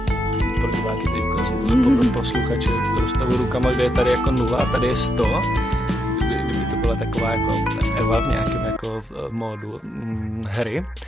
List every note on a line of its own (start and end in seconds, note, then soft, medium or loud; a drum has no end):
0.07 0.46 G1 loud
0.07 0.39 G3 medium
0.07 0.40 B3 medium
0.07 0.39 E4 medium
0.07 0.37 A4 medium
0.07 0.42 A4 medium
0.07 kick loud
0.07 closed hi-hat loud
0.38 0.71 B3 soft
0.38 0.72 E4 medium
0.38 0.71 A4 medium
0.38 1.06 B4 medium
0.38 kick loud
0.38 closed hi-hat medium
0.57 0.95 A1 medium
0.57 kick medium
0.71 1.04 G3 medium
0.71 1.04 B3 medium
0.71 1.03 E4 medium
0.71 1.02 A4 medium
0.71 snare loud
0.71 closed hi-hat medium
1.03 1.57 E2 medium
1.03 1.35 B3 soft
1.03 1.36 E4 soft
1.03 1.36 A4 medium
1.03 1.39 C#5 medium
1.03 kick medium
1.03 closed hi-hat medium
1.35 1.68 G3 medium
1.35 1.69 B3 medium
1.35 1.67 E4 medium
1.35 1.66 A4 loud
1.35 1.47 B4 loud
1.35 closed hi-hat medium
1.67 1.95 C#2 medium
1.67 2.00 B3 soft
1.67 2.01 E4 medium
1.67 2.00 A4 medium
1.67 2.30 A4 medium
1.67 kick loud
1.67 closed hi-hat medium
2.00 2.27 B1 loud
2.00 2.33 G3 medium
2.00 2.33 B3 medium
2.00 2.33 E4 medium
2.00 2.31 A4 medium
2.00 snare loud
2.00 closed hi-hat medium
2.32 2.60 C#2 loud
2.32 2.63 B3 soft
2.32 2.64 E4 medium
2.32 2.43 G4 medium
2.32 2.65 A4 medium
2.32 closed hi-hat medium
2.64 3.04 G1 loud
2.64 2.97 G3 medium
2.64 2.97 B3 medium
2.64 2.97 E4 medium
2.64 2.96 A4 medium
2.64 3.00 B4 loud
2.64 kick loud
2.64 closed hi-hat loud
2.83 snare soft
2.97 3.29 B3 soft
2.97 3.29 E4 medium
2.97 3.30 A4 medium
2.97 3.63 A4 medium
2.97 kick loud
2.97 closed hi-hat medium
3.15 3.53 A1 loud
3.15 kick medium
3.29 3.62 G3 medium
3.29 3.62 B3 medium
3.29 3.61 E4 medium
3.29 3.59 A4 medium
3.29 snare loud
3.29 closed hi-hat medium
3.61 4.14 D2 medium
3.61 3.93 B3 soft
3.61 3.93 E4 soft
3.61 3.96 G4 medium
3.61 3.94 A4 medium
3.61 kick medium
3.61 closed hi-hat medium
3.93 4.26 G3 medium
3.93 4.27 B3 medium
3.93 4.26 E4 medium
3.93 4.24 A4 loud
3.93 4.61 A4 loud
3.93 kick medium
3.93 closed hi-hat medium
4.25 4.52 B1 medium
4.25 4.58 B3 soft
4.25 4.59 E4 medium
4.25 4.58 A4 medium
4.25 kick medium
4.25 closed hi-hat medium
4.58 4.85 A1 loud
4.58 4.91 G3 medium
4.58 4.91 B3 medium
4.58 4.90 E4 medium
4.58 4.89 A4 medium
4.58 5.26 D5 loud
4.58 snare loud
4.58 closed hi-hat loud
4.90 5.17 B1 medium
4.90 5.24 B3 soft
4.90 5.24 E4 medium
4.90 5.23 A4 medium
4.90 closed hi-hat medium
5.23 5.62 A1 medium
5.23 5.55 A2 medium
5.23 5.56 G3 medium
5.23 5.56 C#4 medium
5.23 5.54 E4 medium
5.23 5.57 B4 loud
5.23 kick loud
5.23 closed hi-hat loud
5.41 snare soft
5.54 5.87 G3 soft
5.54 5.88 C#4 medium
5.54 5.88 E4 medium
5.54 6.21 A4 loud
5.54 kick medium
5.54 closed hi-hat medium
5.72 6.11 B1 medium
5.72 kick medium
5.87 6.20 A2 medium
5.87 6.20 G3 medium
5.87 6.20 C#4 medium
5.87 6.18 E4 medium
5.87 snare loud
5.87 closed hi-hat medium
6.19 6.72 C#2 medium
6.19 6.51 G3 soft
6.19 6.52 C#4 medium
6.19 6.52 E4 soft
6.19 7.13 G4 loud
6.19 kick medium
6.19 closed hi-hat medium
6.52 6.84 A2 medium
6.52 6.85 G3 medium
6.52 6.84 C#4 medium
6.52 6.83 E4 loud
6.52 closed hi-hat medium
6.84 7.10 A1 medium
6.84 7.16 G3 soft
6.84 7.17 C#4 soft
6.84 7.16 E4 medium
6.84 kick loud
6.84 closed hi-hat medium
7.16 7.43 G1 medium
7.16 7.49 A2 medium
7.16 7.49 G3 medium
7.16 7.49 C#4 medium
7.16 7.47 E4 medium
7.16 7.66 A4 loud
7.16 snare loud
7.16 closed hi-hat loud
7.49 7.75 A1 medium
7.49 7.80 G3 soft
7.49 7.81 C#4 medium
7.49 7.81 E4 medium
7.49 closed hi-hat medium
7.66 7.71 B4 loud
7.81 8.20 A1 loud
7.81 8.13 A2 medium
7.81 8.14 G3 medium
7.81 8.14 C#4 medium
7.81 8.13 E4 loud
7.81 8.15 C#5 loud
7.81 kick loud
7.81 closed hi-hat medium
7.99 snare soft
8.12 8.46 C#4 medium
8.12 8.46 E4 medium
8.12 8.77 E5 loud
8.12 kick medium
8.12 closed hi-hat medium
8.17 8.45 G3 medium
8.30 8.69 B1 medium
8.30 kick medium
8.45 8.77 A2 medium
8.45 8.77 G3 medium
8.45 8.77 C#4 medium
8.45 8.76 E4 medium
8.45 snare loud
8.45 closed hi-hat medium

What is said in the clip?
pro diváky teď ukazuju, pro posluchače roztahu rukama, kde je tady jako nula a tady je 100, kdyby, kdyby to byla taková jako Eva v nějakém jako eh, módu hm, hry,